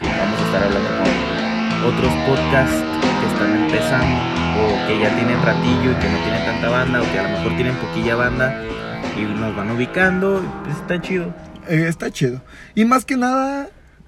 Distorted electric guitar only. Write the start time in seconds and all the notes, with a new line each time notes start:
0.06 A2 E3 A3
0.38 E3 A3
1.05 A2 E3 A3
1.37 A2 E3 A3
1.70 E3 A3
2.03 D#3 A#3 D#4
2.36 A#3 D#4
3.01 D#3 A#3 D#4
3.35 D#3 A#3 D#4
3.66 A#3 D#4
4.01 E2 B2 E3
4.35 B2 E3
5.01 E2 B2 E3
5.36 E2 B2 E3
5.67 B2 E3
6.01 E2
6.35 B3
6.68 E3
7.02 E4
7.37 B3
7.69 E3
8.02 A2
8.36 A3
8.70 E3
9.04 C#4
9.37 A3
9.69 E3
10.01 D#3
10.37 G3
10.71 F3
11.03 D#4
11.37 G3
11.71 F3
12.03 B2
12.35 B3
12.70 F#3
13.03 D#4
13.37 B3
13.69 F#3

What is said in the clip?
Vamos a estar hablando con otros podcasts que están empezando o que ya tienen ratillo y que no tienen tanta banda o que a lo mejor tienen poquilla banda y nos van ubicando. Pues está chido. Eh, está chido. Y más que nada,